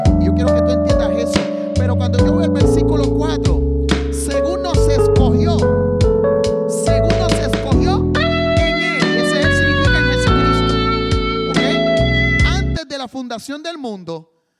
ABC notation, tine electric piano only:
X:1
M:6/8
L:1/16
Q:3/8=47
K:Emix
V:1 name="Tine electric piano"
e2 d2 c6 B2 | A6 z2 c2 A G- | G2 B2 A c3 e4 | [E,G,B,DF]6 [E,=G,^G,B,DF]6 |
[E,A,B,=C^CF]6 [E,A,B,CG]6 |]
V:2 name="Tine electric piano"
[F,G,D]8- [F,G,D]2 [F,G,D]2 | [B,CG]2 z8 z2 | [E,G,A,B,]6 z6 | z12 |
z12 |]